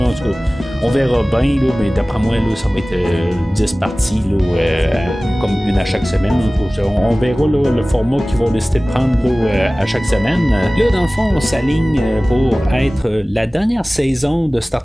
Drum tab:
CC |----------------|----------------|x---------------|----------------|
HH |x-x-x-x-x-x-x-x-|x-x-x-x-x-x-x-x-|--x-x-x-x-x-x-x-|x-x-x-x-x-x-x-x-|
SD |--o-oo------o---|----oo------o---|----oo------o---|--o-oo------o---|
BD |o--o------o---o-|---o------o--o--|o--o------o--o--|o--o------o--o--|

CC |----------------|----------------|
HH |x-x-x-x-x-x-x-x-|x-x-x-x-x-x-x-o-|
SD |--o-oo------o---|--o-oo------o---|
BD |o--o------o--o--|o--o------o--o--|